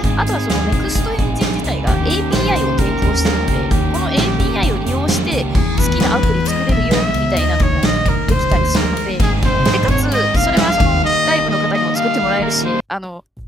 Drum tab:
CC |--------|--------|--------|x-------|
RD |--------|--------|--------|-xxxxxxx|
HH |xxxxxxxx|xxxxxxxx|xxxxxxxx|--------|
SD |--o---o-|--o---o-|--o---o-|--o---o-|
BD |o--ooo--|o---oo-o|o--oo---|oo-o-o--|

CC |--------|--------|--------|
RD |xxxxxxxx|xxxxxxxx|--------|
HH |--------|--------|--------|
SD |--o---o-|-oo---o-|--------|
BD |-o-ooo--|oo-o-o-o|--------|